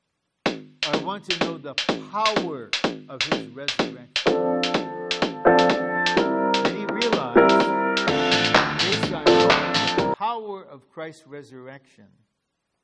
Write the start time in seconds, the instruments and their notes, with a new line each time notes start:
0.46 kick, closed hi-hat
0.83 closed hi-hat
0.93 kick, closed hi-hat
1.30 closed hi-hat
1.41 kick, closed hi-hat
1.78 closed hi-hat
1.89 kick, closed hi-hat
2.25 closed hi-hat
2.36 kick, closed hi-hat
2.73 closed hi-hat
2.84 kick, closed hi-hat
3.21 closed hi-hat
3.32 kick, closed hi-hat
3.68 closed hi-hat
3.79 kick, closed hi-hat
4.16 closed hi-hat
4.26 grand piano F3 C4 D4 A4, kick, closed hi-hat
4.63 closed hi-hat
4.74 kick, closed hi-hat
5.11 closed hi-hat
5.22 kick, closed hi-hat
5.45 grand piano F3 C4 D4 A4
5.59 closed hi-hat
5.70 kick, closed hi-hat
6.06 closed hi-hat
6.16 grand piano G3 C4 E4 A#4, kick, closed hi-hat
6.54 closed hi-hat
6.65 kick, closed hi-hat
6.89 kick
7.02 closed hi-hat
7.13 kick, closed hi-hat
7.35 grand piano G3 C4 E4 A#4
7.49 closed hi-hat
7.60 kick, closed hi-hat
7.97 closed hi-hat
8.07 fingered electric bass D2, grand piano F3 C4 D4 A4, kick, closed hi-hat, crash, shaker
8.21 muted fingered electric bass stroke
8.31 fingered electric bass A1, open hi-hat, shaker
8.45 closed hi-hat, shaker
8.55 fingered electric bass D2, kick, clap, closed hi-hat, shaker
8.79 fingered electric bass A1, open hi-hat, shaker
8.92 fingered electric bass A1, closed hi-hat, shaker
9.03 fingered electric bass D2, kick, closed hi-hat, shaker
9.16 muted fingered electric bass stroke
9.26 fingered electric bass A1, grand piano F3 C4 D4 A4, open hi-hat, shaker
9.40 fingered electric bass A1, closed hi-hat, shaker
9.51 fingered electric bass D2, kick, clap, closed hi-hat, shaker
9.74 fingered electric bass A1, open hi-hat, shaker
9.87 closed hi-hat, shaker
9.97 fingered electric bass C2, grand piano G3 C4 E4 A#4, kick, closed hi-hat, shaker